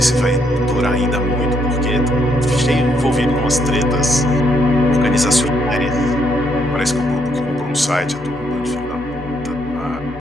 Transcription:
Already playing: synth drone B1 B2, cello section D3 B3 F#4, synth texture B4
7.16 synth drone B1 B2

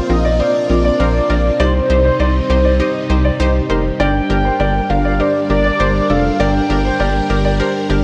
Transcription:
Already playing: string machine A#3 C4 F4, soft synth lead C5
0.10 analog synth bass A#1, synth pluck C4 F4 A#4, soft synth lead D#5
0.25 grand piano D5
0.40 synth pluck C4 F4 A#4, grand piano C5, soft synth lead D5
0.70 analog synth bass A#1, synth pluck C4 F4 A#4
0.85 grand piano D5
1.00 analog synth bass A#1, synth pluck C4 F4 A#4, grand piano C5
1.30 analog synth bass A#1, synth pluck C4 F4 A#4, grand piano D5
1.60 analog synth bass C2, string machine C3 G3 D#4, synth pluck D#4 G4 C5, soft synth lead C5, grand piano D5
1.90 analog synth bass C2, synth pluck D#4 G4 C5
2.05 grand piano C5
2.20 analog synth bass C2, synth pluck D#4 G4 C5, grand piano D5
2.50 analog synth bass C2, synth pluck D#4 G4 C5
2.65 grand piano D5
2.80 synth pluck D#4 G4 D#5, grand piano C5
3.10 analog synth bass C2, synth pluck D#4 G4 C5
3.25 grand piano D5
3.40 analog synth bass C2, synth pluck D#4 G4 C5, grand piano C5
3.70 analog synth bass F1, synth pluck D#4 G4 C5, grand piano A#4
4.00 analog synth bass G1, string machine D4 A#4, synth pluck D4 G4 A#4, grand piano D5, soft synth lead G5
4.30 analog synth bass G1, synth pluck D4 G4 A#4
4.45 grand piano C5
4.60 analog synth bass G1, synth pluck D4 G4 A#4, grand piano D5
4.90 analog synth bass G1, synth pluck D4 G4 A#4, soft synth lead F5
5.05 grand piano D5
5.20 synth pluck D4 G4 A#4, grand piano C5, soft synth lead D5
5.50 analog synth bass G1, synth pluck D4 G4 A#4, soft synth lead D5
5.65 grand piano D5
5.80 analog synth bass G1, synth pluck D4 G4 C5, grand piano C5
6.10 analog synth bass F1, synth pluck D4 G4 A4, grand piano D5, soft synth lead F5
6.40 analog synth bass G1, synth pluck D4 G4 A#4, grand piano D5, soft synth lead G5
6.70 analog synth bass G1, synth pluck D4 G4 A#4
6.85 grand piano C5
7.00 analog synth bass G1, synth pluck D4 G4 A#4, grand piano D5
7.30 analog synth bass G1, synth pluck D4 G4 A#4
7.45 grand piano D5
7.60 synth pluck D4 G4 A#4, grand piano C5
7.90 analog synth bass G1, synth pluck D4 G4 A#4

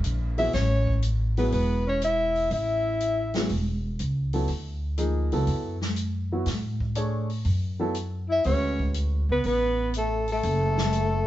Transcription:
0.04 upright bass A#1, closed hi-hat
0.38 grand piano F#3 B3 E4 G#4, alto saxophone E4, soprano saxophone E5, open hi-hat
0.53 upright bass A1, alto saxophone C#4, soprano saxophone C#5, snare, open hi-hat
0.87 kick
1.02 closed hi-hat
1.37 grand piano F#3 B3 E4 G#4, alto saxophone B3, soprano saxophone B4, open hi-hat
1.51 upright bass E1, alto saxophone B3, soprano saxophone B4, open hi-hat
1.87 alto saxophone C#4, soprano saxophone C#5
2.01 alto saxophone E4, soprano saxophone E5, closed hi-hat
2.35 open hi-hat
2.51 upright bass A1, alto saxophone E4, soprano saxophone E5, open hi-hat
3.00 closed hi-hat
3.34 grand piano F#3 B3 E4 G#4, snare, open hi-hat
3.49 upright bass E1, open hi-hat
3.99 upright bass C#2, closed hi-hat
4.33 grand piano F#3 B3 E4 A4, open hi-hat
4.48 upright bass D2, open hi-hat
4.98 grand piano F3 A#3 D#4 G#4, closed hi-hat
5.32 upright bass C#2, grand piano F#3 B3 E4 A4, open hi-hat
5.47 upright bass F#2, open hi-hat
5.81 snare
5.96 closed hi-hat
6.32 grand piano F#3 B3 E4 F#4
6.46 upright bass A2, snare, open hi-hat
6.80 kick
6.95 grand piano A3 D4 G#4 C#5, closed hi-hat
7.30 open hi-hat
7.45 upright bass F#2, open hi-hat
7.80 grand piano F#3 B3 E4 A4
7.94 closed hi-hat
8.29 alto saxophone E4, soprano saxophone E5
8.44 upright bass D2, grand piano G#3 C#4 F#4 B4, alto saxophone C#4, soprano saxophone C#5, open hi-hat
8.79 kick
8.94 closed hi-hat
9.29 upright bass C#2, alto saxophone B3, soprano saxophone B4
9.44 upright bass A1, alto saxophone B3, soprano saxophone B4, open hi-hat
9.94 alto saxophone A3, closed hi-hat
9.98 soprano saxophone A4
10.28 open hi-hat
10.32 alto saxophone A3, soprano saxophone A4
10.43 upright bass F#1, open hi-hat
10.78 snare
10.93 closed hi-hat

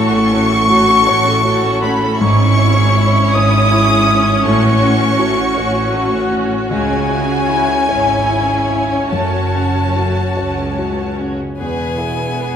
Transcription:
Already playing: double bass section A1, cello section A2, grand piano A2, viola section A3 F#4, violin section A4 C#5 C#6, flute C#6
0.12 viola section C#4 A4, violin section F#4 A4
0.29 violin section A4 C#5
0.33 viola section A3 F#4, grand piano C#4
0.49 viola section C#4 A4, violin section F#4 A4
0.67 viola section A3 F#4, grand piano F#4, violin section A4 C#5
0.86 viola section C#4 A4, violin section F#4 A4
1.05 double bass section A1, cello section A2, viola section A3 F#4, violin section A4 C#5, grand piano C#5
1.26 viola section C#4 A4, violin section F#4 A4
1.44 viola section A3 F#4, grand piano F#4, violin section A4 C#5
1.63 viola section C#4 A4, violin section F#4 A4
1.82 viola section A3 F#4, grand piano C#4, violin section A4 C#5 B5, flute B5
2.01 viola section C#4 A4, violin section F#4 A4
2.19 double bass section G#1, cello section G#2, grand piano G#2, violin section G#3 C#5 C#6, viola section C#4 E4, flute C#6
2.39 violin section C#4
2.58 grand piano C#4, violin section E4
2.75 violin section G#4
2.94 violin section E4, grand piano E4
3.14 violin section C#4
3.33 double bass section G#1, cello section G#2, violin section G#3 D#6, grand piano C#5, flute D#6
3.51 violin section C#4
3.70 violin section E4, grand piano E4
3.87 violin section G#4
4.07 grand piano C#4, violin section E4
4.25 violin section C#4
4.43 double bass section A1, cello section A2, grand piano A2, violin section A3 C#6, viola section F#4, flute C#6
4.61 violin section C#4
4.81 grand piano C#4, violin section F#4
5.00 violin section C#4
5.19 violin section A3, grand piano F#4
5.37 violin section C#4
5.56 double bass section A1, cello section A2, violin section F#4, grand piano C#5
5.75 violin section C#4
5.94 violin section A3, grand piano F#4
6.13 violin section C#4
6.32 grand piano C#4, violin section F#4
6.49 violin section C#4
6.70 grand piano C#2, double bass section C#2, cello section C#3, violin section G#3 C#5 G#5, viola section C#4, flute G#5
6.90 violin section C#4
7.08 grand piano C#4, violin section E4
7.29 violin section G#4
7.49 grand piano E4, violin section E4
7.71 violin section C#4
7.89 double bass section G#1, cello section G#2, violin section G#3, viola section E4, grand piano C#5
8.10 violin section C#4
8.29 violin section E4, grand piano E4
8.50 violin section G#4
8.70 grand piano C#4, violin section E4
8.93 violin section C#4
9.10 double bass section F#1, cello section F#2, grand piano F#2, violin section A3 A5, viola section F#4, flute A5
9.36 violin section C#4
9.55 grand piano C#4, violin section F#4
9.76 violin section C#4
9.96 violin section A3, grand piano F#4
10.16 violin section C#4
10.37 cello section C#2, double bass section C#2, violin section F#4, grand piano C#5
10.59 violin section C#4
10.78 violin section A3, grand piano F#4
10.99 violin section C#4
11.19 grand piano C#4, violin section F#4
11.40 violin section C#4
11.59 double bass section E1, cello section E2, grand piano E2, violin section B3 G#4 B4, viola section B4, violin G#5
11.98 violin section E4, viola section G#4
12.37 violin section G#4, viola section B4

